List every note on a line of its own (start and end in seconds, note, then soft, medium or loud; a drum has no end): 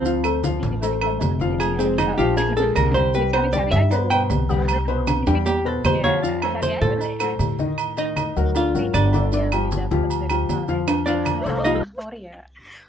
0.00 0.57 D2 medium
0.00 0.40 C4 medium
0.00 0.40 C5 loud
0.05 0.21 F3 medium
0.05 0.21 F4 medium
0.05 0.21 F5 medium
0.05 maracas medium
0.24 0.40 A3 medium
0.24 0.40 A4 medium
0.24 0.40 C5 medium
0.24 high conga soft
0.24 low agogo loud
0.24 claves medium
0.24 maracas medium
0.43 0.75 F3 medium
0.43 0.76 F4 medium
0.43 0.76 F5 medium
0.43 high conga loud
0.43 low timbale medium
0.43 maracas medium
0.63 1.17 A1 loud
0.63 high conga loud
0.63 maracas soft
0.82 0.98 A3 medium
0.82 0.98 A4 medium
0.82 0.99 C5 medium
0.82 high conga soft
0.82 low agogo medium
0.82 maracas medium
1.01 1.34 A3 medium
1.01 1.34 A4 medium
1.01 1.34 C5 medium
1.01 high conga soft
1.01 low agogo loud
1.01 claves medium
1.21 2.12 F1 medium
1.21 high conga medium
1.21 low timbale medium
1.21 low agogo medium
1.21 maracas medium
1.40 1.72 F3 medium
1.40 1.72 F4 medium
1.40 1.73 F5 medium
1.40 high conga medium
1.40 maracas soft
1.60 1.79 G#4 medium
1.60 high conga soft
1.60 low agogo loud
1.60 claves medium
1.60 maracas medium
1.79 2.11 G#3 medium
1.79 1.98 C4 medium
1.79 2.11 G#4 medium
1.79 2.11 C5 medium
1.79 high conga soft
1.79 low agogo medium
1.79 maracas medium
1.98 2.17 D#4 medium
1.98 high conga loud
1.98 low timbale medium
1.98 low agogo loud
1.98 claves medium
1.98 maracas medium
2.18 2.72 A#1 loud
2.18 2.50 F3 loud
2.18 2.50 F4 loud
2.18 2.36 G4 loud
2.18 2.50 F5 loud
2.18 high conga soft
2.18 maracas soft
2.37 2.56 G#4 medium
2.37 high conga soft
2.37 low agogo medium
2.37 maracas medium
2.56 2.88 G#3 medium
2.56 2.88 G#4 medium
2.56 2.75 A4 loud
2.56 2.89 A#4 medium
2.56 high conga soft
2.56 maracas medium
2.75 3.66 C2 medium
2.75 2.95 A#4 medium
2.75 high conga medium
2.75 low timbale medium
2.75 low agogo loud
2.75 claves medium
2.75 maracas medium
2.94 3.11 G3 medium
2.94 3.11 G4 medium
2.94 3.13 C5 loud
2.94 3.11 G5 medium
2.94 high conga medium
2.94 low agogo medium
2.94 maracas soft
3.14 3.30 G3 medium
3.14 3.30 G4 medium
3.14 3.33 B4 medium
3.14 3.31 G5 medium
3.14 high conga soft
3.14 maracas medium
3.33 3.50 B3 medium
3.33 3.50 B4 medium
3.33 3.52 C5 medium
3.33 3.50 C5 medium
3.33 high conga soft
3.33 low agogo loud
3.33 claves medium
3.52 3.85 G3 medium
3.52 3.85 G4 medium
3.52 3.71 D5 medium
3.52 3.85 G5 medium
3.52 high conga loud
3.52 low timbale medium
3.52 maracas medium
3.71 4.26 G2 loud
3.71 3.91 E5 loud
3.71 high conga loud
3.71 maracas soft
3.91 4.08 B3 medium
3.91 4.08 B4 medium
3.91 4.08 C5 medium
3.91 4.10 D5 medium
3.91 high conga soft
3.91 low agogo medium
3.91 maracas medium
4.10 4.43 B2 medium
4.10 4.43 B4 medium
4.10 4.43 C5 medium
4.10 4.22 G5 loud
4.10 high conga soft
4.10 low agogo loud
4.10 claves medium
4.10 maracas medium
4.30 5.21 C2 medium
4.30 high conga medium
4.30 low timbale medium
4.30 low agogo medium
4.30 maracas medium
4.49 4.81 G3 medium
4.49 4.81 G4 medium
4.49 4.82 G5 medium
4.49 high conga medium
4.49 maracas soft
4.68 high conga soft
4.68 low agogo loud
4.68 claves medium
4.68 maracas medium
4.88 5.20 B2 medium
4.88 5.20 B4 medium
4.88 5.20 C5 medium
4.88 high conga soft
4.88 low agogo medium
5.07 high conga loud
5.07 high timbale medium
5.07 low agogo loud
5.07 claves medium
5.07 maracas medium
5.26 5.80 E2 loud
5.26 5.58 G3 loud
5.26 5.59 G4 loud
5.26 5.59 G5 loud
5.26 high conga soft
5.26 high timbale loud
5.26 maracas soft
5.46 5.66 G4 medium
5.46 high conga soft
5.46 low timbale loud
5.46 low agogo medium
5.46 maracas medium
5.65 5.97 B2 medium
5.65 5.84 A4 medium
5.65 5.97 B4 medium
5.65 5.97 C5 medium
5.65 high conga soft
5.84 6.75 F2 medium
5.84 6.04 C5 medium
5.84 high conga medium
5.84 low timbale medium
5.84 low agogo loud
5.84 claves medium
5.84 maracas medium
6.04 6.20 F3 medium
6.04 6.20 F4 medium
6.04 6.23 C#5 loud
6.04 6.20 F5 medium
6.04 high conga medium
6.04 low timbale medium
6.04 low agogo medium
6.04 maracas soft
6.23 6.39 F3 medium
6.23 6.39 F4 medium
6.23 6.43 D5 medium
6.23 6.39 F5 medium
6.23 high conga soft
6.23 maracas medium
6.42 6.74 A3 medium
6.42 6.75 A4 medium
6.42 6.75 C5 medium
6.42 6.62 C#5 loud
6.42 high conga soft
6.42 low agogo loud
6.42 claves medium
6.62 6.81 C5 medium
6.62 high conga medium
6.62 low timbale medium
6.62 maracas medium
6.82 7.35 A2 medium
6.82 7.13 A3 medium
6.82 7.35 A4 loud
6.82 7.13 A4 medium
6.82 7.14 C5 medium
6.82 high conga loud
6.82 maracas soft
7.01 high conga soft
7.01 low agogo medium
7.01 maracas medium
7.20 7.52 A3 medium
7.20 7.52 A4 medium
7.20 7.52 C5 medium
7.20 high conga soft
7.20 low agogo loud
7.20 claves medium
7.20 maracas medium
7.39 8.30 A2 medium
7.39 high conga medium
7.39 low timbale medium
7.39 low agogo medium
7.39 maracas medium
7.59 7.91 D#3 medium
7.59 7.91 D#4 medium
7.59 7.91 D#5 medium
7.59 high conga medium
7.59 maracas soft
7.78 high conga soft
7.78 low agogo loud
7.78 claves medium
7.78 maracas medium
7.97 8.29 D#3 medium
7.97 8.29 D#4 medium
7.97 8.52 D#4 medium
7.97 8.30 D#5 medium
7.97 8.52 D#5 medium
7.97 high conga soft
7.97 low agogo medium
7.97 maracas medium
8.16 high conga medium
8.16 low timbale medium
8.16 low agogo loud
8.16 claves medium
8.16 maracas medium
8.36 8.72 D2 medium
8.36 8.52 F#3 medium
8.36 8.52 F#4 medium
8.36 8.52 A#4 medium
8.36 high conga soft
8.36 maracas soft
8.55 8.71 D3 medium
8.55 8.71 D4 medium
8.55 8.92 F4 medium
8.55 8.72 D5 medium
8.55 8.92 F5 medium
8.55 high conga soft
8.55 low agogo medium
8.55 maracas medium
8.75 8.93 G#1 medium
8.75 9.07 F#3 medium
8.75 9.07 F#4 medium
8.75 9.07 A#4 medium
8.75 high conga soft
8.75 maracas medium
8.94 9.85 G1 medium
8.94 9.30 D4 medium
8.94 9.30 D5 medium
8.94 high conga medium
8.94 low timbale medium
8.94 low agogo loud
8.94 claves medium
8.94 maracas medium
9.13 9.30 D3 medium
9.13 9.30 D4 medium
9.13 9.30 D5 medium
9.13 high conga medium
9.13 low agogo medium
9.13 maracas soft
9.32 9.49 D3 medium
9.32 9.49 D4 medium
9.32 9.49 D5 medium
9.32 high conga soft
9.32 maracas medium
9.52 9.84 F3 medium
9.52 9.84 F4 medium
9.52 9.84 G4 medium
9.52 high conga soft
9.52 low agogo loud
9.52 claves medium
9.52 maracas medium
9.71 high conga medium
9.71 low timbale medium
9.71 maracas medium
9.91 10.45 D2 medium
9.91 10.23 F3 medium
9.91 10.23 F4 medium
9.91 10.23 G4 medium
9.91 high conga loud
9.91 maracas soft
10.10 high conga soft
10.10 low agogo medium
10.10 maracas medium
10.29 10.62 F3 medium
10.29 10.62 F4 medium
10.29 10.62 G4 medium
10.29 high conga soft
10.29 low agogo loud
10.29 claves medium
10.29 maracas medium
10.49 11.40 F2 medium
10.49 high conga medium
10.49 low timbale medium
10.49 low agogo medium
10.49 maracas medium
10.68 11.00 F3 medium
10.68 11.00 F4 medium
10.68 11.00 F5 medium
10.68 high conga medium
10.68 maracas soft
10.88 high conga soft
10.88 high timbale medium
10.88 low agogo loud
10.88 claves medium
10.88 maracas medium
11.06 11.39 F3 medium
11.06 11.61 D4 medium
11.06 11.39 F4 medium
11.06 11.60 D5 loud
11.06 11.39 F5 medium
11.06 high conga soft
11.06 high timbale medium
11.06 low agogo medium
11.06 maracas medium
11.25 high conga medium
11.25 low agogo loud
11.25 claves medium
11.25 maracas medium
11.46 11.82 C2 loud
11.46 11.62 A3 medium
11.46 11.62 A4 medium
11.46 11.62 C5 medium
11.46 high conga soft
11.46 maracas soft
11.64 11.81 F3 medium
11.64 11.84 D#4 medium
11.64 11.81 F4 medium
11.64 11.84 D#5 medium
11.64 11.82 F5 medium
11.64 high conga soft
11.64 low timbale medium
11.64 low agogo medium
11.64 maracas medium